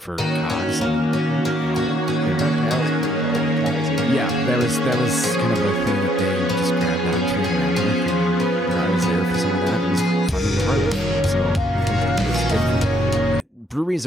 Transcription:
0.18 D#3 A#3 C#4 F#4 C#5
0.50 C#4
0.81 A#3
1.13 C#4
1.45 A#3
1.76 F#4
2.08 C#4
2.39 F#4
2.70 D#3 F#4 G#4
3.03 C#4
3.35 A#3
3.66 C#4
3.98 A#3
4.29 F#4
4.61 C#4
4.92 F#4
5.23 F3 B3 G#4
5.55 C#4
5.87 B3
6.19 C#4
6.49 B3
6.81 G#4
7.13 C#4
7.44 G#4
7.76 F3 G#4 B4
8.08 C#4
8.40 B3
8.71 C#4
9.02 B3
9.34 G#4
9.67 C#4
9.97 G#4
10.28 F#1 A#2 D#3 C#4 F#4 A#4, kick, closed hi-hat, crash
10.32 A#4
10.57 A#3 B4, closed hi-hat
10.66 A#4
10.76 G#4
10.86 A#4
10.91 C#4 C#5, snare, closed hi-hat
11.24 F#1 A#3, closed hi-hat
11.55 F#1 C#4 F5, kick, closed hi-hat
11.87 F#4, closed hi-hat
12.17 A#1 B3, snare, closed hi-hat
12.34 C#4
12.50 F1 A#3 D#5, closed hi-hat
12.81 F#1 D#3 G#4 C#5, closed hi-hat
13.13 A#3, closed hi-hat

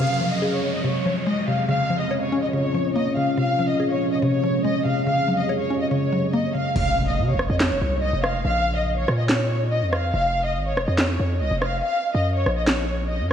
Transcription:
0.00 F2 C3 G#3 F5, downlifter
0.07 closed hi-hat
0.14 closed hi-hat
0.21 F3
0.32 D#5
0.42 G#4
0.53 C#5
0.74 D#5
0.84 C3 C#5
1.06 F3
1.26 G#3 D#5
1.48 C3 F5
1.69 A#2 C#3 F3 C#4 F5
1.90 F3
2.00 D#5
2.11 C#5
2.21 C#5
2.32 C#4
2.42 D#5
2.53 C#3 C#5
2.74 F3
2.95 A#3 D#5
3.16 C#3 F5
3.38 F2 C3 G#3 F5
3.59 F3
3.69 D#5
3.80 G#4
3.90 C#5
4.11 D#5
4.22 C3 C#5
4.43 F3
4.65 G#3 D#5
4.85 C3 F5
5.06 F#2 C#3 A#3 F5
5.28 F#3
5.38 D#5
5.49 C#5
5.59 C#5
5.70 C#4
5.81 D#5
5.91 C#3 C#5
6.12 F#3
6.33 A#3 D#5
6.55 C#3 F5
6.76 F1 F5, crash, impact
7.08 D#5
7.18 C3
7.29 C#5
7.34 F1
7.39 cross-stick
7.50 F2 D#5
7.60 C#5, snare, clap
7.71 D#1
7.81 C2
8.02 D#5
8.13 F1
8.24 F5, cross-stick
8.45 A#1 F5
8.76 D#5
8.98 C#5
9.08 A#2, cross-stick
9.19 D#5
9.29 C#5, snare, clap
9.72 D#5
9.82 F2
9.93 F5, cross-stick
10.14 F1 F5
10.45 D#5
10.56 G#1
10.67 C#5
10.72 F1
10.77 cross-stick
10.87 F2 D#5
10.98 C#5, snare, clap
11.19 F2
11.41 C2 D#5
11.51 F1
11.62 F5, cross-stick
11.82 F5
12.15 F#2 D#5
12.35 C#5
12.46 A#1, cross-stick
12.57 D#5
12.67 C#5, snare, clap
13.09 D#5
13.20 F#2

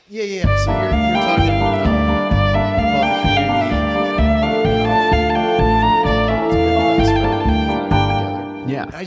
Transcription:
0.44 G1 D5
0.67 G3 A#3 D4 E5
0.91 D2 F5
1.14 G3 A#3 E4 G5
1.37 G1 G5
1.51 F5
1.60 G3 A#3 D4
1.73 E5
1.85 D2 D5
2.07 G3 A#3 D4
2.31 G1 D5
2.53 G3 A#3 D4 E5
2.77 D2 F5
3.01 G3 A#3 D4 G5
3.24 G1 G5
3.37 F5
3.47 G3 A#3 D4
3.61 E5
3.71 D2 D5
3.94 G3 A#3 D4
4.18 D2 E5
4.41 F3 A3 D4 F5
4.65 A1 G5
4.87 F3 A3 D4 A5
5.12 D2 F5
5.30 A5
5.35 F3 A3 D4 G5
5.59 A1 A5
5.82 F3 A3 D4 A#5
6.05 A1 D5
6.28 E3 A3 C#4 E5
6.52 E2 F5
6.75 E3 A3 C#4
6.98 G1 G5
7.07 A5
7.16 G5
7.22 G3 A#3 D4 A5
7.32 G5
7.40 A5
7.45 D2 G5
7.68 G3 A#3 D4
7.91 G1 G3 A#3 D4 G5

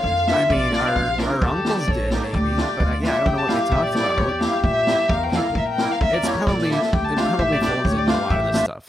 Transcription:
Already playing: F4 F5
0.03 F2, kick
0.27 A#3 D4 E4 E5, snare
0.50 A#1 D5, kick
0.72 A#3 D4 F4, snare
0.87 F5
0.96 A#1, kick
1.18 A#3 D4 F4 A#4, snare
1.35 A#4
1.41 D#2 G4 A4, kick
1.65 A#3 D#4 G4, snare
1.80 D5
1.87 A#1 A4 C#5, kick
2.11 A#3 D#4 G4 A#4, snare
2.24 C#5
2.33 D2 G4 D5, kick
2.58 A3 D4 F4, snare
2.80 D2 F4, kick
3.03 A3 D4 F4 E5, snare
3.26 E2 G4 G5, kick
3.38 A5
3.48 A#3 E4 G4 F5, snare
3.71 A#2 E5, kick
3.84 D5
3.95 A#3 E4 G4 D5, snare
4.18 E2 C#5, kick
4.29 D5
4.41 A#3 E4 G4 F5, snare
4.63 A#2 E5, kick
4.87 A#3 E4 G4, snare
5.09 E2 A#4 F5, kick
5.23 G5
5.32 A#3 E4 A4 F5, snare
5.55 A#2 E5, kick
5.68 G5
5.78 A#3 E4 A#4, snare
5.92 F5
6.01 E2 E5, kick
6.13 D5
6.22 A#3 E4 G4 C#5, snare
6.47 A#2 A4 D5, kick, snare
6.58 snare
6.70 A#3 E4 G4 E5, snare
6.82 snare
6.92 D2 G4 G5, kick
7.05 A5
7.16 A3 D4 F4 F5, snare
7.39 A1 E5, kick
7.51 D5 E5
7.57 A3 D5
7.61 D4 G4 D5, snare
7.84 D2 C#5, kick
7.98 D5
8.06 A3 D4 F4 F5, snare
8.30 A1 E5, kick
8.53 A3 D4 F4 E5, snare

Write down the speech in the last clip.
there. Like, I mean, our our uncles did maybe, but uh, yeah, I don't know what they talked about. I don't know. people Yeah. it's probably it probably folds into a lot of this stuff